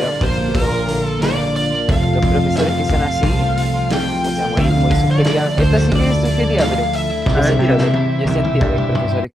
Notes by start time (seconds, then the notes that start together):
Already playing: A#2 D3 F3 A#3 D4 F4 A#4 D5 F5
0.20 A#1 D3 F3 A#3 D4 F4 A#4 C5, kick, open hi-hat
0.37 A#3 D4 F4
0.54 A#1 F3 A#3 D4 A#4 D5 F5, kick, open hi-hat
0.71 A#3 D4 F4
0.87 D3 A#3 D4 F4, open hi-hat
1.03 A#3 D4 F4 A4
1.19 A#2 D3 F3 A#3 D4 F4 A#4 D5 F5, snare, open hi-hat
1.24 A#4
1.36 A#3 D4 F4
1.55 F3 A#3 D4 A#4 D5, open hi-hat
1.70 A#3 D4 F4
1.88 F1 F2 C3 F3 A3 C4 F4 A4 C5 F5, kick, open hi-hat
2.22 F2 F3 A3 C4 F4, kick, open hi-hat
2.39 F3 A3 C4 F4
2.55 F2 C3 F3 A3 C4 F4 A4 C5 F5, snare, open hi-hat
2.89 F1 F3 A3 C4 F4 A4, kick, open hi-hat
3.06 F3 A3 C4 F4
3.21 C2 F3 C4 F4 A4 C5 F5, kick, open hi-hat
3.39 F3 A3 C4 F4
3.56 F3 A3 C4 F4, open hi-hat
3.74 F3 A3 C4 F4
3.89 F2 C3 F3 A3 C4 F4 A4 C5 F5, snare, open hi-hat
3.93 G5
4.07 F3 A3 C4 F4
4.23 C4 F4 A4, open hi-hat
4.40 F3 A3 C4 F4
4.56 D2 D3 F3 A3 D4 E4 A4 D5 E5 F5, kick, open hi-hat
4.90 D3 F3 A3 D4 E4, kick, open hi-hat
5.07 A3 D4 E4
5.11 D5
5.23 D3 F3 A3 D4 E4 A4 D5 E5, snare, open hi-hat
5.57 D2 F3 A3 D4 E4 A4 C5, kick, open hi-hat
5.75 A3 D4 E4, snare
5.92 D2 F3 D4 E4 A4 D5 E5, kick, open hi-hat
6.09 A3 D4 E4
6.25 F3 A3 D4 E4, open hi-hat
6.43 A3 D4 E4
6.58 D3 F3 A3 D4 E4 A4 D5 E5 F5, snare, open hi-hat
6.75 A3 D4 E4
6.93 D4 E4 A4 E5, open hi-hat
7.10 A3 D4 E4
7.25 C2 C3 E3 G3 C4 E4 G4 C5 E5, kick, snare
7.30 G4
7.45 snare
7.59 C3 E3 G3 E4
7.64 G4
7.77 G3 E4 G4, snare
7.93 C3 E3 G3 E4 G4 C5 E5, high tom
8.25 C2 E3 G3 C4 E4 G4, high tom
8.30 G4
8.44 G3 E4 G4, mid tom
8.60 G2 G3 C4 E4 G4 C5 E5, kick
8.76 G3 E4 G4, mid tom
8.94 E3 G3 E4 G4 E5, mid tom
9.11 G3 E4 G4